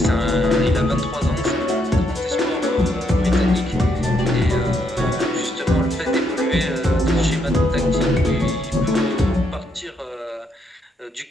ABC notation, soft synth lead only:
X:1
M:4/4
L:1/16
Q:"Swing 16ths" 1/4=128
K:F#phr
V:1 name="Soft synth lead"
B B B3 z2 c c z c4 z2 | z2 B B z2 B z3 d d d z3 | z2 a z3 b b z8 | z2 A A z2 A z3 =c z4 z |
B B B3 z2 c c z c4 z2 | z16 |]